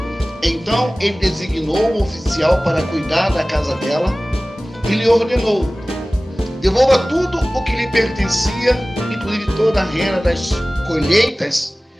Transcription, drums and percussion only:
0.20 kick, snare, closed hi-hat
0.45 kick, closed hi-hat
0.70 snare, closed hi-hat
0.96 closed hi-hat
1.23 kick, snare, closed hi-hat
1.49 kick, closed hi-hat
1.62 snare
1.74 snare, closed hi-hat
1.99 kick, closed hi-hat
2.25 kick, snare, closed hi-hat
2.51 kick, closed hi-hat
2.77 snare, closed hi-hat
3.03 closed hi-hat
3.29 kick, snare, closed hi-hat
3.55 kick, closed hi-hat
3.69 snare
3.81 snare, closed hi-hat
4.07 kick, closed hi-hat
4.33 kick, snare, closed hi-hat
4.58 closed hi-hat
4.84 snare, closed hi-hat
5.10 closed hi-hat
5.36 kick, snare, closed hi-hat
5.62 kick, closed hi-hat
5.88 snare, closed hi-hat
6.13 kick, closed hi-hat
6.39 kick, snare, closed hi-hat
6.64 kick, closed hi-hat
6.90 snare, closed hi-hat
7.15 closed hi-hat
7.41 kick, snare, closed hi-hat
7.67 kick, closed hi-hat
7.92 snare, closed hi-hat
8.18 kick, closed hi-hat
8.45 kick, snare, closed hi-hat
8.70 kick, closed hi-hat
8.96 snare, closed hi-hat
9.21 closed hi-hat
9.48 kick, snare, closed hi-hat
9.74 kick, closed hi-hat
9.99 snare, closed hi-hat
10.25 kick, closed hi-hat
10.50 kick, snare, closed hi-hat
10.75 kick, closed hi-hat
11.01 snare, closed hi-hat

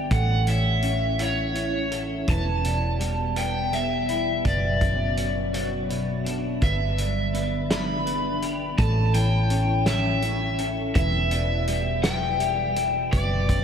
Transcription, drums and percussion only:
0.11 kick, closed hi-hat
0.47 closed hi-hat
0.82 closed hi-hat
1.19 closed hi-hat
1.55 closed hi-hat
1.92 closed hi-hat
2.28 kick, closed hi-hat
2.65 closed hi-hat
3.00 closed hi-hat
3.36 closed hi-hat
3.73 closed hi-hat
4.09 closed hi-hat
4.45 kick, closed hi-hat
4.81 kick, closed hi-hat
5.17 closed hi-hat
5.54 closed hi-hat
5.90 closed hi-hat
6.26 closed hi-hat
6.62 kick, closed hi-hat
6.98 closed hi-hat
7.34 closed hi-hat
7.71 snare, closed hi-hat
8.07 closed hi-hat
8.42 closed hi-hat
8.78 kick, closed hi-hat
9.14 closed hi-hat
9.50 closed hi-hat
9.86 snare, closed hi-hat
10.22 closed hi-hat
10.58 closed hi-hat
10.95 kick, closed hi-hat
11.31 closed hi-hat
11.67 closed hi-hat
12.04 snare, closed hi-hat
12.40 closed hi-hat
12.76 closed hi-hat
13.13 kick, closed hi-hat
13.49 kick, closed hi-hat

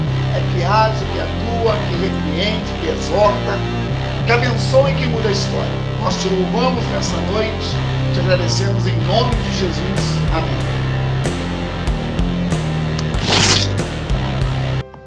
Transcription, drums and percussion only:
9.32 kick, crash
9.96 snare, crash
10.28 kick
10.60 crash
11.24 snare, crash
11.87 kick, crash
12.19 kick
12.50 snare, crash
13.14 kick, crash
13.78 snare, crash
14.10 kick
14.41 kick, crash

